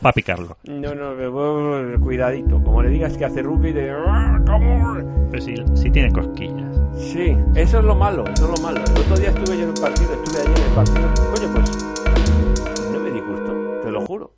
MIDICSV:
0, 0, Header, 1, 4, 480
1, 0, Start_track
1, 0, Tempo, 400000
1, 2116, Time_signature, 4, 2, 24, 8
1, 16874, End_track
2, 0, Start_track
2, 0, Title_t, "Analog synth pad"
2, 0, Program_c, 0, 89
2, 2115, Note_on_c, 0, 49, 64
2, 2204, Note_on_c, 0, 61, 74
2, 2224, Note_on_c, 0, 64, 70
2, 2327, Note_on_c, 0, 71, 77
2, 6999, Note_on_c, 0, 63, 70
2, 7142, Note_off_c, 0, 64, 0
2, 9793, Note_on_c, 0, 56, 80
2, 9795, Note_off_c, 0, 49, 0
2, 10263, Note_on_c, 0, 70, 79
2, 10418, Note_on_c, 0, 66, 80
2, 10564, Note_off_c, 0, 61, 0
2, 16874, Note_off_c, 0, 56, 0
2, 16874, Note_off_c, 0, 63, 0
2, 16874, Note_off_c, 0, 66, 0
2, 16874, Note_off_c, 0, 70, 0
2, 16874, Note_off_c, 0, 71, 0
2, 16874, End_track
3, 0, Start_track
3, 0, Title_t, "Sub bass"
3, 0, Program_c, 1, 38
3, 2354, Note_on_c, 1, 37, 93
3, 2450, Note_off_c, 1, 37, 0
3, 2953, Note_on_c, 1, 37, 80
3, 3145, Note_off_c, 1, 37, 0
3, 3194, Note_on_c, 1, 32, 94
3, 3385, Note_off_c, 1, 32, 0
3, 3432, Note_on_c, 1, 35, 101
3, 3529, Note_off_c, 1, 35, 0
3, 4274, Note_on_c, 1, 37, 96
3, 4370, Note_off_c, 1, 37, 0
3, 4873, Note_on_c, 1, 37, 83
3, 5065, Note_off_c, 1, 37, 0
3, 5113, Note_on_c, 1, 35, 85
3, 5210, Note_off_c, 1, 35, 0
3, 5236, Note_on_c, 1, 32, 77
3, 5331, Note_off_c, 1, 32, 0
3, 5355, Note_on_c, 1, 35, 90
3, 5715, Note_on_c, 1, 42, 75
3, 5733, Note_off_c, 1, 35, 0
3, 5811, Note_off_c, 1, 42, 0
3, 6196, Note_on_c, 1, 37, 94
3, 6291, Note_off_c, 1, 37, 0
3, 6794, Note_on_c, 1, 37, 86
3, 6985, Note_off_c, 1, 37, 0
3, 7034, Note_on_c, 1, 32, 90
3, 7225, Note_off_c, 1, 32, 0
3, 7275, Note_on_c, 1, 35, 98
3, 7370, Note_off_c, 1, 35, 0
3, 8114, Note_on_c, 1, 37, 92
3, 8210, Note_off_c, 1, 37, 0
3, 8715, Note_on_c, 1, 37, 83
3, 8906, Note_off_c, 1, 37, 0
3, 8955, Note_on_c, 1, 35, 96
3, 9050, Note_off_c, 1, 35, 0
3, 9076, Note_on_c, 1, 32, 76
3, 9171, Note_off_c, 1, 32, 0
3, 9195, Note_on_c, 1, 35, 88
3, 9555, Note_on_c, 1, 42, 78
3, 9573, Note_off_c, 1, 35, 0
3, 9650, Note_off_c, 1, 42, 0
3, 10035, Note_on_c, 1, 32, 96
3, 10131, Note_off_c, 1, 32, 0
3, 10634, Note_on_c, 1, 32, 83
3, 10825, Note_off_c, 1, 32, 0
3, 10874, Note_on_c, 1, 39, 92
3, 11065, Note_off_c, 1, 39, 0
3, 11115, Note_on_c, 1, 30, 103
3, 11211, Note_off_c, 1, 30, 0
3, 11953, Note_on_c, 1, 32, 94
3, 12049, Note_off_c, 1, 32, 0
3, 12554, Note_on_c, 1, 32, 90
3, 12745, Note_off_c, 1, 32, 0
3, 12794, Note_on_c, 1, 30, 91
3, 12890, Note_off_c, 1, 30, 0
3, 12914, Note_on_c, 1, 44, 79
3, 13010, Note_off_c, 1, 44, 0
3, 13032, Note_on_c, 1, 30, 94
3, 13393, Note_on_c, 1, 37, 74
3, 13411, Note_off_c, 1, 30, 0
3, 13489, Note_off_c, 1, 37, 0
3, 13875, Note_on_c, 1, 32, 100
3, 13970, Note_off_c, 1, 32, 0
3, 14475, Note_on_c, 1, 32, 90
3, 14666, Note_off_c, 1, 32, 0
3, 14714, Note_on_c, 1, 39, 97
3, 14905, Note_off_c, 1, 39, 0
3, 14957, Note_on_c, 1, 30, 102
3, 15051, Note_off_c, 1, 30, 0
3, 16874, End_track
4, 0, Start_track
4, 0, Title_t, "Drums"
4, 9915, Note_on_c, 9, 37, 45
4, 10034, Note_on_c, 9, 42, 70
4, 10035, Note_off_c, 9, 37, 0
4, 10154, Note_off_c, 9, 42, 0
4, 10274, Note_on_c, 9, 42, 80
4, 10394, Note_off_c, 9, 42, 0
4, 10514, Note_on_c, 9, 37, 71
4, 10634, Note_off_c, 9, 37, 0
4, 10635, Note_on_c, 9, 42, 43
4, 10754, Note_on_c, 9, 38, 106
4, 10755, Note_off_c, 9, 42, 0
4, 10874, Note_off_c, 9, 38, 0
4, 10995, Note_on_c, 9, 42, 66
4, 11115, Note_off_c, 9, 42, 0
4, 11235, Note_on_c, 9, 37, 44
4, 11354, Note_on_c, 9, 42, 82
4, 11355, Note_off_c, 9, 37, 0
4, 11474, Note_off_c, 9, 42, 0
4, 11714, Note_on_c, 9, 42, 69
4, 11834, Note_off_c, 9, 42, 0
4, 11834, Note_on_c, 9, 37, 73
4, 11953, Note_on_c, 9, 42, 80
4, 11954, Note_off_c, 9, 37, 0
4, 12073, Note_off_c, 9, 42, 0
4, 12313, Note_on_c, 9, 42, 44
4, 12353, Note_off_c, 9, 42, 0
4, 12353, Note_on_c, 9, 42, 39
4, 12394, Note_off_c, 9, 42, 0
4, 12394, Note_on_c, 9, 42, 30
4, 12434, Note_off_c, 9, 42, 0
4, 12434, Note_on_c, 9, 42, 25
4, 12474, Note_off_c, 9, 42, 0
4, 12474, Note_on_c, 9, 42, 21
4, 12513, Note_off_c, 9, 42, 0
4, 12513, Note_on_c, 9, 42, 16
4, 12554, Note_on_c, 9, 37, 46
4, 12633, Note_off_c, 9, 42, 0
4, 12674, Note_off_c, 9, 37, 0
4, 12674, Note_on_c, 9, 38, 108
4, 12674, Note_on_c, 9, 42, 71
4, 12794, Note_off_c, 9, 38, 0
4, 12794, Note_off_c, 9, 42, 0
4, 13034, Note_on_c, 9, 42, 78
4, 13153, Note_on_c, 9, 37, 75
4, 13154, Note_off_c, 9, 42, 0
4, 13273, Note_off_c, 9, 37, 0
4, 13394, Note_on_c, 9, 42, 68
4, 13514, Note_off_c, 9, 42, 0
4, 13633, Note_on_c, 9, 42, 83
4, 13753, Note_off_c, 9, 42, 0
4, 13873, Note_on_c, 9, 37, 50
4, 13993, Note_off_c, 9, 37, 0
4, 13993, Note_on_c, 9, 42, 45
4, 14074, Note_off_c, 9, 42, 0
4, 14074, Note_on_c, 9, 42, 36
4, 14154, Note_off_c, 9, 42, 0
4, 14154, Note_on_c, 9, 42, 33
4, 14274, Note_off_c, 9, 42, 0
4, 14353, Note_on_c, 9, 42, 71
4, 14473, Note_off_c, 9, 42, 0
4, 14474, Note_on_c, 9, 37, 74
4, 14593, Note_on_c, 9, 38, 103
4, 14594, Note_off_c, 9, 37, 0
4, 14713, Note_off_c, 9, 38, 0
4, 14714, Note_on_c, 9, 42, 89
4, 14834, Note_off_c, 9, 42, 0
4, 15074, Note_on_c, 9, 42, 71
4, 15194, Note_off_c, 9, 42, 0
4, 15194, Note_on_c, 9, 37, 51
4, 15314, Note_off_c, 9, 37, 0
4, 15314, Note_on_c, 9, 42, 81
4, 15434, Note_off_c, 9, 42, 0
4, 16874, End_track
0, 0, End_of_file